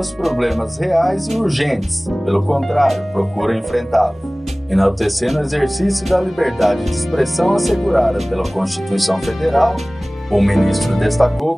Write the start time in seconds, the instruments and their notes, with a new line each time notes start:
Already playing: upright bass G#1, grand piano F#3 A#3 B3 D#4 C#5 D#5
0.23 grand piano D#5, snare
0.50 upright bass D#2, brush sweep, snare
1.03 grand piano C#4 D#4
1.29 snare, hi-hat pedal
1.82 upright bass E2, snare
2.06 upright bass G2, grand piano F3 G3 B3, brush sweep
2.10 grand piano D#4
2.63 grand piano F5
2.85 grand piano D#5, snare, hi-hat pedal
3.40 upright bass G#2, grand piano C#5
3.64 upright bass D#2, grand piano B4, brush sweep, snare
4.23 grand piano C#4
4.47 upright bass C#2, snare, hi-hat pedal
5.01 snare
5.26 upright bass C2, string section F3 C4 F4 D5, brush sweep, snare
5.59 grand piano G4
6.05 upright bass D2, snare, hi-hat pedal
6.38 grand piano A#4
6.59 grand piano F3 A#3 D4 D#4, snare
6.86 upright bass D#2, brush sweep, snare
7.40 grand piano F3 A#3 D4 F4
7.65 upright bass C2, snare, hi-hat pedal
8.19 snare
8.43 upright bass G2, string section F3 G4, brush sweep, snare
8.76 grand piano G4
9.22 upright bass D2, snare, hi-hat pedal
9.55 grand piano A#4
9.77 snare
9.99 upright bass C2, string section E3 D4 A4, brush sweep, snare
10.55 grand piano E3 A3 A#3 D4
10.80 upright bass A#1, snare, hi-hat pedal